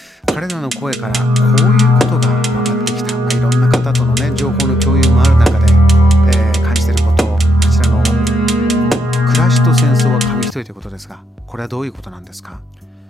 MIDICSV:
0, 0, Header, 1, 3, 480
1, 0, Start_track
1, 0, Key_signature, 5, "minor"
1, 0, Tempo, 431655
1, 315, Time_signature, 4, 2, 24, 8
1, 11679, End_track
2, 0, Start_track
2, 0, Title_t, "Ambient pad"
2, 0, Program_c, 0, 92
2, 312, Note_on_c, 0, 56, 75
2, 313, Note_on_c, 0, 47, 81
2, 313, Note_on_c, 0, 58, 92
2, 4115, Note_off_c, 0, 47, 0
2, 4115, Note_off_c, 0, 56, 0
2, 4115, Note_off_c, 0, 58, 0
2, 4155, Note_on_c, 0, 39, 81
2, 4155, Note_on_c, 0, 46, 73
2, 4155, Note_on_c, 0, 55, 91
2, 7956, Note_off_c, 0, 39, 0
2, 7956, Note_off_c, 0, 46, 0
2, 7956, Note_off_c, 0, 55, 0
2, 7995, Note_on_c, 0, 47, 84
2, 7995, Note_on_c, 0, 56, 78
2, 7995, Note_on_c, 0, 58, 93
2, 11679, Note_off_c, 0, 47, 0
2, 11679, Note_off_c, 0, 56, 0
2, 11679, Note_off_c, 0, 58, 0
2, 11679, End_track
3, 0, Start_track
3, 0, Title_t, "Drums"
3, 313, Note_on_c, 9, 36, 114
3, 315, Note_on_c, 9, 42, 76
3, 425, Note_off_c, 9, 36, 0
3, 426, Note_off_c, 9, 42, 0
3, 554, Note_on_c, 9, 42, 52
3, 665, Note_off_c, 9, 42, 0
3, 794, Note_on_c, 9, 42, 77
3, 905, Note_off_c, 9, 42, 0
3, 1034, Note_on_c, 9, 42, 53
3, 1145, Note_off_c, 9, 42, 0
3, 1274, Note_on_c, 9, 42, 78
3, 1385, Note_off_c, 9, 42, 0
3, 1514, Note_on_c, 9, 42, 51
3, 1625, Note_off_c, 9, 42, 0
3, 1754, Note_on_c, 9, 42, 78
3, 1865, Note_off_c, 9, 42, 0
3, 1994, Note_on_c, 9, 42, 53
3, 2105, Note_off_c, 9, 42, 0
3, 2234, Note_on_c, 9, 36, 118
3, 2234, Note_on_c, 9, 42, 80
3, 2345, Note_off_c, 9, 36, 0
3, 2345, Note_off_c, 9, 42, 0
3, 2475, Note_on_c, 9, 42, 54
3, 2586, Note_off_c, 9, 42, 0
3, 2715, Note_on_c, 9, 42, 77
3, 2826, Note_off_c, 9, 42, 0
3, 2955, Note_on_c, 9, 42, 53
3, 3067, Note_off_c, 9, 42, 0
3, 3195, Note_on_c, 9, 42, 81
3, 3306, Note_off_c, 9, 42, 0
3, 3436, Note_on_c, 9, 42, 51
3, 3547, Note_off_c, 9, 42, 0
3, 3674, Note_on_c, 9, 42, 75
3, 3786, Note_off_c, 9, 42, 0
3, 3914, Note_on_c, 9, 42, 51
3, 4026, Note_off_c, 9, 42, 0
3, 4154, Note_on_c, 9, 36, 114
3, 4155, Note_on_c, 9, 42, 74
3, 4265, Note_off_c, 9, 36, 0
3, 4266, Note_off_c, 9, 42, 0
3, 4394, Note_on_c, 9, 42, 50
3, 4505, Note_off_c, 9, 42, 0
3, 4635, Note_on_c, 9, 42, 77
3, 4746, Note_off_c, 9, 42, 0
3, 4875, Note_on_c, 9, 42, 50
3, 4986, Note_off_c, 9, 42, 0
3, 5115, Note_on_c, 9, 42, 75
3, 5226, Note_off_c, 9, 42, 0
3, 5355, Note_on_c, 9, 42, 50
3, 5466, Note_off_c, 9, 42, 0
3, 5595, Note_on_c, 9, 42, 73
3, 5706, Note_off_c, 9, 42, 0
3, 5835, Note_on_c, 9, 42, 52
3, 5946, Note_off_c, 9, 42, 0
3, 6074, Note_on_c, 9, 36, 117
3, 6074, Note_on_c, 9, 42, 74
3, 6185, Note_off_c, 9, 36, 0
3, 6185, Note_off_c, 9, 42, 0
3, 6314, Note_on_c, 9, 42, 50
3, 6426, Note_off_c, 9, 42, 0
3, 6555, Note_on_c, 9, 42, 74
3, 6666, Note_off_c, 9, 42, 0
3, 6794, Note_on_c, 9, 42, 50
3, 6906, Note_off_c, 9, 42, 0
3, 7035, Note_on_c, 9, 42, 72
3, 7146, Note_off_c, 9, 42, 0
3, 7275, Note_on_c, 9, 42, 51
3, 7386, Note_off_c, 9, 42, 0
3, 7515, Note_on_c, 9, 42, 72
3, 7626, Note_off_c, 9, 42, 0
3, 7755, Note_on_c, 9, 42, 51
3, 7866, Note_off_c, 9, 42, 0
3, 7994, Note_on_c, 9, 36, 115
3, 7995, Note_on_c, 9, 42, 70
3, 8105, Note_off_c, 9, 36, 0
3, 8106, Note_off_c, 9, 42, 0
3, 8234, Note_on_c, 9, 42, 47
3, 8345, Note_off_c, 9, 42, 0
3, 8474, Note_on_c, 9, 42, 70
3, 8585, Note_off_c, 9, 42, 0
3, 8714, Note_on_c, 9, 42, 49
3, 8825, Note_off_c, 9, 42, 0
3, 8954, Note_on_c, 9, 42, 73
3, 9065, Note_off_c, 9, 42, 0
3, 9194, Note_on_c, 9, 42, 50
3, 9305, Note_off_c, 9, 42, 0
3, 9434, Note_on_c, 9, 42, 69
3, 9545, Note_off_c, 9, 42, 0
3, 9674, Note_on_c, 9, 42, 49
3, 9785, Note_off_c, 9, 42, 0
3, 9914, Note_on_c, 9, 36, 105
3, 9915, Note_on_c, 9, 42, 69
3, 10025, Note_off_c, 9, 36, 0
3, 10026, Note_off_c, 9, 42, 0
3, 10155, Note_on_c, 9, 42, 47
3, 10266, Note_off_c, 9, 42, 0
3, 10395, Note_on_c, 9, 42, 69
3, 10506, Note_off_c, 9, 42, 0
3, 10634, Note_on_c, 9, 42, 48
3, 10745, Note_off_c, 9, 42, 0
3, 10875, Note_on_c, 9, 42, 72
3, 10986, Note_off_c, 9, 42, 0
3, 11115, Note_on_c, 9, 42, 47
3, 11226, Note_off_c, 9, 42, 0
3, 11354, Note_on_c, 9, 42, 70
3, 11465, Note_off_c, 9, 42, 0
3, 11594, Note_on_c, 9, 42, 48
3, 11679, Note_off_c, 9, 42, 0
3, 11679, End_track
0, 0, End_of_file